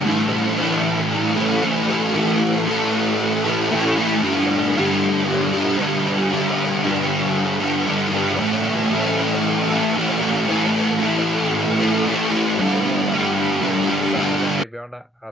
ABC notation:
X:1
M:4/4
L:1/8
Q:1/4=115
K:Amix
V:1 name="Distorted electric guitar" clef=bass
[A,,E,A,]2 [A,,E,A,]3 [E,A,] [A,,E,A,] [E,A,] | [A,,E,A,]2 [A,,E,A,]3 [E,A,] [A,,E,A,] [E,A,] | [G,,D,G,]2 [G,,D,G,]3 [D,G,] [G,,D,G,] [D,G,] | [G,,D,G,]2 [G,,D,G,]3 [D,G,] [G,,D,G,] [D,G,] |
[A,,E,A,]2 [A,,E,A,]3 [E,A,] [A,,E,A,] [E,A,] | [A,,E,A,]2 [A,,E,A,]3 [E,A,] [A,,E,A,] [E,A,] | [G,,D,G,]2 [G,,D,G,]2 [G,,D,G,] [D,G,] [G,,D,G,]2 |]